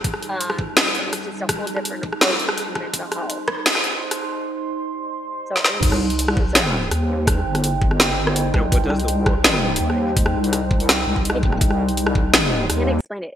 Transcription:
<<
  \new Staff \with { instrumentName = "Ambient pad" } { \time 4/4 \key c \minor \tempo 4 = 166 << { c'''1~ | c'''1~ | c'''1~ | c'''1 |
g''1~ | g''1~ | g''1~ | g''1 |
d''1 | } \\ { <g ees' c''>1~ | <g ees' c''>1~ | <g ees' c''>1~ | <g ees' c''>1 |
<g ees' c''>1~ | <g ees' c''>1~ | <g ees' c''>1~ | <g ees' c''>1~ |
<g ees' c''>1 | } >> }
  \new Staff \with { instrumentName = "Wobble bass" } { \clef bass \time 4/4 \key c \minor r1 | r1 | r1 | r1 |
c,2. ees,4~ | ees,8 g,,2. c,8 | c,2. ees,4~ | ees,8 c,2 c,4. |
c,2. ees,4 | }
  \new DrumStaff \with { instrumentName = "Drums" } \drummode { \time 4/4 <hh bd>16 ss16 hh8 hh16 ss16 bd8 <hh ss sn>8 hh8 <hh ss>4 | <hh bd ss>8 hh16 ss16 hh8 bd16 ss16 <hh sn>8 hh16 ss16 hh8 <bd ss>8 | <hh bd>8 <hh ss>8 hh8 <bd ss>8 <hh sn>16 ss16 hh8 r16 <hh ss>8. | r4 r4 r4 r16 sn16 sn16 toml16 |
<cymc hh bd>16 ss8 hh16 hh16 ss16 bd8 <hh ss sn>4 <hh ss>4 | <hh bd ss>8. <hh ss>16 hh8 bd16 ss16 <hh sn>8. ss16 hh8 <bd ss>8 | <hh bd>8 ss16 hh16 hh8 <bd ss>8 <hh sn>16 ss8 r32 hh32 r16 ss8. | <hh bd>16 ss8 hh16 <hh ss>8 bd16 hh16 <hh ss sn>8. bd16 hh32 ss16. bd16 ss16 |
<hh bd>16 ss8 hh16 hh16 ss16 bd8 <hh ss sn>4 <hh ss>4 | }
>>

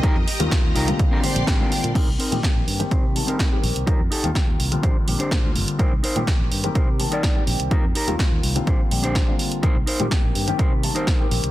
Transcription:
<<
  \new Staff \with { instrumentName = "String machine" } { \time 4/4 \key c \dorian \tempo 4 = 125 <g' ees'' bes''>2 <g' d'' c'''>2 | r1 | r1 | r1 |
r1 | r1 | }
  \new Staff \with { instrumentName = "Clean electric guitar" } { \time 4/4 \key c \dorian << { r2 r8 c''8 g''4 | r1 | r1 | r1 |
r1 | r1 | } \\ { <ees' f' g' bes'>16 r4 r16 <ees' f' g' bes'>16 r8 <c' d' g' bes'>16 r8 <c' d' g' bes'>8 r8 | <c' ees' bes'>16 r16 <c' ees' bes'>8 r4 <c' ees' c''>16 r8 <c' ees' bes'>8. r8 | <ees' g' bes'>16 r16 <ees' g' a'>8 r4 <d' g' c''>16 r8 <d' g' c''>8. r8 | <ees' bes' c''>16 r16 <ees' bes' c''>8 r4 <ees' bes' c''>16 r8 <ees' bes' d''>8. r8 |
<ees' g' bes'>16 r16 <ees' g' bes'>8 r4 <d' g' c''>16 r8 <d' g' c''>8. r8 | <ees' bes' c''>16 r16 <ees' bes' c''>8 r4 <ees' bes' c''>16 r8 <ees' bes' c''>8. r8 | } >> }
  \new Staff \with { instrumentName = "Grand piano" } { \time 4/4 \key c \dorian <ees g bes c' f'>16 r8 <ees g bes c' f'>4 <d g bes c' f'>8. <d g bes c' g'>8. <d g bes c' f'>8. | <ees g bes c' g'>16 r8 <ees g bes c' g'>4 <ees g bes c' g'>8. <ees g bes c' a''>8. <ees g bes c' g'>8. | <ees g bes c' f'>16 r8 <ees g bes c' f'>4 <d g bes c' f'>8. <d g bes c' g'>8. <d g bes c' f'>8. | <ees g bes c' g'>16 r8 <ees g bes c' g'>4 <ees g bes c' g'>8. <ees g bes c' a''>8. <ees g bes c' g'>8. |
<ees g bes c' f'>16 r8 <ees g bes c' f'>4 <d g bes c' f'>8. <d g bes c' g'>8. <d g bes c' f'>8. | <ees g bes c' g'>16 r8 <ees g bes c' g'>4 <ees g bes c' g'>8. <ees g bes c' a''>8. <ees g bes c' g'>8. | }
  \new Staff \with { instrumentName = "Fingered electric bass" } { \clef bass \time 4/4 \key c \dorian r16 f,16 r16 ees,16 r16 ees,16 c,16 r4 bes,,16 bes,,16 r8 bes,16 | r16 c,16 r16 bes,16 r16 bes,,16 g,16 r16 c8 r4 bes,,16 c,16 | r16 f,16 r16 ees,16 r16 ees,16 c,16 r16 bes,,16 r16 bes,,16 r16 bes,16 d,16 g,,16 r16 | r16 c,16 r16 bes,16 r16 bes,,16 g,16 r16 c8 r4 bes,,16 c,16 |
r16 f,16 r16 ees,16 r16 ees,16 c,16 r16 bes,,16 r16 bes,,8 r4 | r16 c,16 r16 bes,16 r16 bes,,16 g,16 r16 c8 r4 bes,,16 c,16 | }
  \new DrumStaff \with { instrumentName = "Drums" } \drummode { \time 4/4 <hh bd>8 hho16 hh16 <hh bd sn>8 hho16 hh16 <hh bd>8 hho16 hh16 <hh bd sn>8 hho16 hh16 | <cymc hh bd>8 hho16 hh16 <hh bd sn>8 hho16 hh16 <hh bd>8 hho16 hh16 <hh bd sn>8 hho16 hh16 | <hh bd>8 hho16 hh16 <hh bd sn>8 hho16 hh16 <hh bd>8 hho16 hh16 <hh bd sn>8 hho16 hh16 | <hh bd>8 hho16 hh16 <hh bd sn>8 hho16 hh16 <hh bd>8 hho16 hh16 <hh bd sn>8 hho16 hh16 |
<hh bd>8 hho16 hh16 <hh bd sn>8 hho16 hh16 <hh bd>8 hho16 hh16 <hh bd sn>8 hho16 hh16 | <hh bd>8 hho16 hh16 <hh bd sn>8 hho16 hh16 <hh bd>8 hho16 hh16 <hh bd sn>8 hho16 hh16 | }
>>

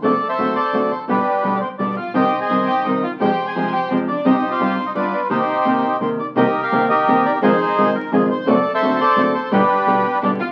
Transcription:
<<
  \new Staff \with { instrumentName = "Bandoneon" } { \time 3/4 \key c \minor \tempo 4 = 171 << { d''8. e''8. d''4 c''8 | b'4~ b'16. d''32 c''8 d''8 f''8 | g''8. aes''8. g''8 ees''8 f''8 | g''8. aes''8. g''8 c''8 d''8 |
ees''8. f''4 ees''16 d''8 d''8 | c''2 c''8 d''8 | ees''8. f''8. ees''4 d''8 | c''4. bes'8 aes'8 c''8 |
d''8. e''8. d''4 c''8 | b'2 d''8 f''8 | } \\ { a'8. <a' c''>8. a'4. | <d' g'>4. r4. | <c'' ees''>8. <c'' ees''>4. r8. | c''8. c''4. r8. |
<g' c''>8. c''4~ c''16 <f' b'>4 | <ees' g'>2 r4 | <g' bes'>8. bes'8. <g' bes'>4. | <ees' aes'>4. r4. |
a'8. <a' c''>8. a'4. | <d' g'>2 r4 | } >> }
  \new Staff \with { instrumentName = "Violin section" } { \time 3/4 \key c \minor r2. | r4 r16. d'32 c'8 d'8 f'8 | g'8. aes'8. g'8 ees'8 f'8 | g'8. aes'8. g'8 c'8 d'8 |
ees'8. f'4 ees'16 d'8 d'8 | c'2 r4 | r2. | r2. |
r2. | r2 d'8 f'8 | }
  \new Staff \with { instrumentName = "Nylon-string guitar" } { \time 3/4 \key c \minor <d a c' fis'>16 r8. <d a c' fis'>8 r8 <d a c' fis'>8 r8 | <b, d g b g'>16 r8. <b, d g b g'>8 r8 <b, d g b g'>8 r8 | <c ees g c' g'>16 r8. <c ees g c' g'>8 r8 <c ees g c' g'>8 r8 | <c f aes c' g'>16 r8. <c f aes c' g'>8 r8 <c f aes c' g'>8 r8 |
<c g c' ees' g'>16 r8. <c g c' ees' g'>8 r8 <g b f'>8 r8 | <c ees bes c' g'>16 r8. <c ees bes c' g'>8 r8 <c ees bes c' g'>8 r8 | <c ees bes c' g'>16 r8. <c ees bes c' g'>8 r8 <c ees bes c' g'>8 r8 | <c ees aes c' f'>16 r8. <c ees aes c' f'>8 r8 <c ees aes c' f'>8 r8 |
<d a c' fis'>16 r8. <d a c' fis'>8 r8 <d a c' fis'>8 r8 | <b, d g b g'>16 r8. <b, d g b g'>8 r8 <b, d g b g'>8 r8 | }
  \new Staff \with { instrumentName = "Double bass" } { \clef bass \time 3/4 \key c \minor fis,,8 r8 fis,,8 r8 fis,,8 f,,8 | g,,8 r8 d,8 r8 g,,8 bes,,8 | c,8 r8 g,,8 r8 c,8 r8 | f,8 r8 c,8 r8 f,8 r8 |
g,,8 r8 g,,8 r8 g,,8 r8 | r2. | c,8 r8 g,,8 r8 c,8 ees,8 | f,8 r8 c,8 r8 f,8 r8 |
fis,,8 r8 fis,,8 r8 fis,,8 r8 | g,,8 r8 d,8 r8 g,,8 bes,,8 | }
>>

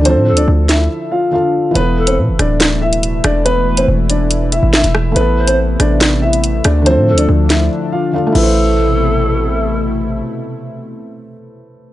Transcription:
<<
  \new Staff \with { instrumentName = "Pan flute" } { \time 4/4 \key a \minor \tempo 4 = 141 r8 a'8 r2. | r8 a'8 r2. | r8 b'8 r2. | r8 c''8 r2. |
r8 a'8 r2 r8 a'8~ | a'2. r4 | r1 | }
  \new Staff \with { instrumentName = "Grand piano" } { \time 4/4 \key a \minor <c' c''>8. <d' d''>16 r8 <e' e''>4 <f' f''>8 <f' f''>4 | <b b'>8. <c' c''>16 r8 <d' d''>4 <e' e''>4 <d' d''>8 | <b b'>8. <c' c''>16 r8 <d' d''>4 <e' e''>8 <e' e''>4 | <b b'>8. <c' c''>16 r8 <d' d''>4 <e' e''>4 <d' d''>8 |
<c' c''>8. <d' d''>16 r8 <e' e''>4 <f' f''>8 <f' f''>8 e'8~ | e'2. r4 | r1 | }
  \new Staff \with { instrumentName = "Felt piano" } { \time 4/4 \key a \minor <d f d' a'>2. <d d' f' a'>4 | <e e' a' b'>1~ | <e e' a' b'>1 | <a e' a' b'>1 |
<d f d' a'>2. <d d' f' a'>8 <a e' b' c''>8~ | <a e' b' c''>1~ | <a e' b' c''>1 | }
  \new Staff \with { instrumentName = "Analog synth pad" } { \clef bass \time 4/4 \key a \minor << { r1 | e'1~ | e'1~ | e'1 |
d'2.~ d'8 <b, c a e'>8~ | <b, c a e'>1~ | <b, c a e'>1 | } \\ { r1 | <b, e a>1~ | <b, e a>1 | <c a b>1 |
<d f>2.~ <d f>8 r8 | r1 | r1 | } >> }
  \new Staff \with { instrumentName = "808-style bass" } { \clef bass \time 4/4 \key a \minor d,16 a,16. d,16. d,4 r2 | e,,4 b,16 e,,16 d,,2 e,,8~ | e,,4 e,,4.~ e,,16 gis,,8 e,,8. | a,,4. a,,2 d,8~ |
d,16 a,16. d,16. d,4 r4. a,,8~ | a,,1 | r1 | }
  \new DrumStaff \with { instrumentName = "Drums" } \drummode { \time 4/4 hh8. hh16 r8 <hh sn>8 r4 r4 | hh8. hh16 r8 <hh ss>8 <hh sn>8. hh16 hh8 <hh ss>8 | hh8. hh16 r8 hh8 hh8 hh8 sn16 hh16 ss8 | hh8. hh16 r8 <hh ss>8 <hh sn>8. hh16 hh8 <hh ss>8 |
hh8. hh16 r8 <hh sn>8 r4 r8 cymc8 | r4 r4 r4 r4 | r4 r4 r4 r4 | }
>>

